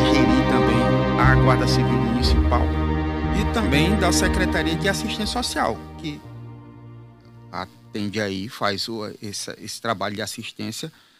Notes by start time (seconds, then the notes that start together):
Already playing: C2 C3 D#4 G4 C5
0.24 C4, taiko
0.74 C3
1.24 C3, taiko
1.74 C3
2.24 D#2 D#3 D#4 G4 A#4, taiko
2.73 D#3 D#6
3.23 D#3, taiko
3.73 D#3
4.24 D#4, taiko
4.74 D#3
5.24 D#3, taiko
5.74 D#3 D5 D6
6.24 A#1 A#2 D4 F4 A#4
6.75 A#2
7.24 A#2
7.75 A#2
8.25 A#3
8.75 A#2
9.25 A#2
9.74 A#2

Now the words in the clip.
gerir também a Guarda Civil Municipal, e também da Secretaria de Assistência Social, que atende aí, faz o, esse, esse trabalho de assistência